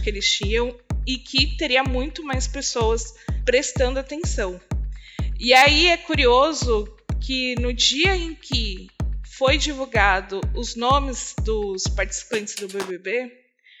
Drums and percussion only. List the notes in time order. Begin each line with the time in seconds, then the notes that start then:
0.07 shaker
0.19 shaker
0.31 shaker
0.43 kick, shaker
0.55 shaker
0.67 shaker
0.79 shaker
0.90 kick, shaker
1.03 shaker
1.14 shaker
1.26 shaker
1.38 kick, shaker
1.50 shaker
1.62 shaker
1.74 shaker
1.86 kick, shaker
1.98 shaker
2.09 shaker
2.22 shaker
2.33 kick, shaker
2.45 shaker
2.57 shaker
2.69 shaker
2.81 kick, shaker
2.93 shaker
3.05 shaker
3.17 shaker
3.28 kick, shaker
3.41 shaker
3.52 shaker
3.64 shaker
3.76 kick, shaker
3.88 shaker
4.00 shaker
4.12 shaker
4.24 kick, shaker
4.36 shaker
4.48 shaker
4.60 shaker
4.71 kick, shaker
4.83 shaker
4.95 shaker
5.07 shaker
5.19 kick, shaker
5.31 shaker
5.43 shaker
5.55 shaker
5.67 kick, shaker
5.79 shaker
5.90 shaker
6.03 shaker
6.14 kick, shaker
6.26 shaker
6.38 shaker
6.50 shaker
6.62 kick, shaker
6.74 shaker
6.86 shaker
6.98 shaker
7.09 kick, shaker
7.22 shaker
7.33 shaker
7.45 shaker
7.57 kick, shaker
7.69 shaker
7.81 shaker
7.93 shaker
8.05 kick, shaker
8.17 shaker
8.28 shaker
8.41 shaker
8.52 kick, shaker
8.64 shaker
8.76 shaker
8.88 shaker
9.00 kick, shaker
9.12 shaker
9.24 shaker
9.36 shaker
9.47 kick, shaker
9.60 shaker
9.71 shaker
9.83 shaker
9.95 kick, shaker
10.07 shaker
10.19 shaker
10.31 shaker
10.43 kick, shaker
10.55 shaker
10.67 shaker
10.79 shaker
10.90 kick, shaker
11.03 shaker
11.14 shaker
11.26 shaker
11.38 kick, shaker
11.50 shaker
11.62 shaker
11.74 shaker
11.86 kick, shaker
11.98 shaker
12.09 shaker
12.22 shaker
12.33 kick, closed hi-hat, shaker
12.57 closed hi-hat, open hi-hat, shaker
12.69 closed hi-hat, shaker
12.81 kick, snare, clap, closed hi-hat, shaker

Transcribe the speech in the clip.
que eles tinham e que teria muito mais pessoas prestando atenção. E aí é curioso que no dia em que foi divulgado os nomes dos participantes do BBB,